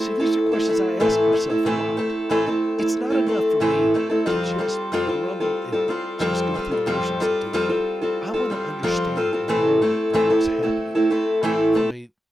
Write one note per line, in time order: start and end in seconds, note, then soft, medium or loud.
0.00 0.19 A3 medium
0.00 0.19 C4 medium
0.00 0.19 E4 medium
0.00 0.18 A4 medium
0.20 0.53 A3 soft
0.20 0.52 C4 medium
0.20 0.52 E4 medium
0.20 0.50 A4 medium
0.52 0.66 A3 soft
0.52 0.68 C4 soft
0.52 0.68 E4 medium
0.52 0.68 A4 medium
0.67 0.99 A3 medium
0.67 1.00 C4 medium
0.67 1.00 E4 medium
0.67 1.00 A4 medium
1.00 1.33 A2 medium
1.00 1.33 E3 medium
1.00 1.31 A3 medium
1.00 1.31 C4 medium
1.00 1.32 E4 loud
1.00 1.33 A4 loud
1.32 1.49 A3 medium
1.32 1.49 C4 medium
1.32 1.49 E4 medium
1.32 1.48 A4 medium
1.49 1.65 A3 medium
1.49 1.65 C4 medium
1.49 1.65 E4 medium
1.49 1.65 A4 medium
1.65 1.98 A2 medium
1.65 1.99 E3 medium
1.65 1.96 A3 medium
1.65 1.96 C4 medium
1.65 1.96 E4 medium
1.65 1.97 A4 medium
1.97 2.29 A3 medium
1.97 2.30 C4 medium
1.97 2.30 E4 medium
1.97 2.30 A4 medium
2.30 2.47 A2 medium
2.30 2.47 E3 medium
2.30 2.47 A3 medium
2.30 2.47 C4 medium
2.30 2.46 E4 loud
2.30 2.45 A4 loud
2.46 2.79 A3 soft
2.46 2.79 C4 medium
2.46 2.78 E4 medium
2.46 2.77 A4 medium
2.78 3.11 A3 soft
2.78 3.11 C4 soft
2.78 3.10 E4 medium
2.78 3.09 A4 medium
3.10 3.25 A3 soft
3.10 3.27 C4 medium
3.10 3.27 E4 medium
3.10 3.28 A4 medium
3.27 3.60 A3 medium
3.27 3.60 C4 medium
3.27 3.60 E4 medium
3.27 3.61 A4 medium
3.60 3.94 A2 medium
3.60 3.94 E3 medium
3.60 3.93 A3 medium
3.60 3.94 C4 medium
3.60 3.94 E4 medium
3.60 3.95 A4 medium
3.94 4.10 A3 medium
3.94 4.10 C4 medium
3.94 4.09 E4 medium
3.94 4.08 A4 medium
4.10 4.25 A3 soft
4.10 4.26 C4 medium
4.10 4.26 E4 soft
4.10 4.26 A4 medium
4.26 4.59 F2 medium
4.26 4.59 F3 medium
4.26 4.57 G3 medium
4.26 4.58 C4 medium
4.26 4.59 F4 medium
4.26 4.60 A4 medium
4.58 4.92 G3 medium
4.58 4.92 C4 medium
4.58 4.93 F4 medium
4.58 4.93 A4 medium
4.92 5.09 F2 medium
4.92 5.09 F3 medium
4.92 5.08 G3 medium
4.92 5.08 C4 medium
4.92 5.07 F4 loud
4.92 5.06 A4 loud
5.07 5.42 G3 medium
5.07 5.40 C4 medium
5.07 5.40 F4 medium
5.07 5.39 A4 medium
5.40 5.73 G3 medium
5.40 5.72 C4 medium
5.40 5.72 F4 medium
5.40 5.71 A4 medium
5.72 5.87 G3 soft
5.72 5.87 C4 medium
5.72 5.89 F4 medium
5.72 5.89 A4 medium
5.88 6.19 G3 medium
5.88 6.20 C4 medium
5.88 6.20 F4 medium
5.88 6.20 A4 medium
6.19 6.54 F2 medium
6.19 6.54 F3 medium
6.19 6.53 G3 medium
6.19 6.54 C4 medium
6.19 6.55 F4 loud
6.19 6.55 A4 loud
6.54 6.71 G3 medium
6.54 6.71 C4 medium
6.54 6.70 F4 medium
6.54 6.70 A4 medium
6.71 6.86 G3 medium
6.71 6.86 C4 medium
6.71 6.86 F4 medium
6.71 6.87 A4 medium
6.86 7.20 F2 medium
6.86 7.20 F3 medium
6.86 7.19 G3 medium
6.86 7.19 C4 loud
6.86 7.20 F4 medium
6.86 7.21 A4 medium
7.20 7.53 G3 medium
7.20 7.54 C4 medium
7.20 7.53 F4 medium
7.20 7.54 A4 medium
7.53 7.70 F2 medium
7.53 7.70 F3 loud
7.53 7.70 G3 medium
7.53 7.69 C4 medium
7.53 7.68 F4 loud
7.53 7.68 A4 loud
7.69 8.03 G3 medium
7.69 8.02 C4 medium
7.69 8.01 F4 medium
7.69 8.00 A4 medium
8.01 8.35 G3 soft
8.01 8.35 C4 medium
8.01 8.33 F4 medium
8.01 8.32 A4 medium
8.34 8.49 G3 soft
8.34 8.50 C4 medium
8.34 8.51 F4 medium
8.34 8.51 A4 medium
8.50 8.82 G3 medium
8.50 8.83 C4 medium
8.50 8.83 F4 medium
8.50 8.83 A4 medium
8.83 9.16 F2 medium
8.83 9.16 F3 medium
8.83 9.14 G3 medium
8.83 9.16 C4 medium
8.83 9.16 F4 medium
8.83 9.16 A4 loud
9.16 9.33 G3 medium
9.16 9.33 C4 medium
9.16 9.32 F4 medium
9.16 9.31 A4 medium
9.32 9.49 G3 soft
9.32 9.48 C4 medium
9.32 9.49 F4 medium
9.32 9.49 A4 medium
9.48 9.81 A2 medium
9.48 9.81 E3 medium
9.48 9.80 A3 medium
9.48 9.81 C4 medium
9.48 9.82 E4 medium
9.48 9.82 A4 medium
9.82 10.13 A3 medium
9.82 10.13 C4 medium
9.82 10.13 E4 medium
9.82 10.14 A4 medium
10.13 10.30 A2 medium
10.13 10.30 E3 medium
10.13 10.30 A3 medium
10.13 10.30 C4 loud
10.13 10.29 E4 loud
10.13 10.29 A4 loud
10.30 10.63 A3 medium
10.30 10.62 C4 medium
10.30 10.62 E4 medium
10.30 10.61 A4 medium
10.63 10.96 A3 medium
10.63 10.95 C4 medium
10.63 10.94 E4 medium
10.63 10.94 A4 medium
10.95 11.09 A3 soft
10.95 11.09 C4 medium
10.95 11.10 E4 medium
10.95 11.11 A4 medium
11.10 11.42 A3 medium
11.10 11.42 C4 medium
11.10 11.43 E4 medium
11.10 11.43 A4 medium
11.43 11.76 A2 medium
11.43 11.76 E3 loud
11.43 11.73 A3 medium
11.43 11.74 C4 loud
11.43 11.74 E4 medium
11.43 11.75 A4 loud
11.75 11.91 A3 medium
11.75 11.91 C4 medium
11.75 11.91 E4 medium
11.75 11.90 A4 medium